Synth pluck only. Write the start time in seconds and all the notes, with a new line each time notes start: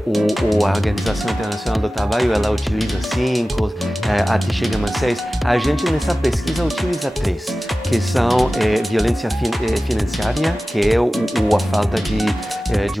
Already playing: A4
0.15 D5
0.38 C5
1.21 F#5
1.67 F#5
1.98 G#5
3.04 D5
3.50 A4
3.81 D5
4.04 F5
4.19 F5
4.87 F#5
5.18 F#5
5.56 C#6
5.64 C#6
6.71 D5
7.16 A4
7.48 D5
7.70 C5
8.54 F#5
8.99 F#5
9.31 G#5
10.37 D5
10.83 A4
11.14 D5
11.37 F5
11.51 F5
12.20 F#5
12.51 F#5
12.89 C#6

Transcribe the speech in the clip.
o, o, a Organização Internacional do Trabalho ela utiliza cinco, uhum. é, até chega a seis. A gente nessa pesquisa utiliza três que são é, violência fin, é, financeira, que é o, o, a falta de, é, de,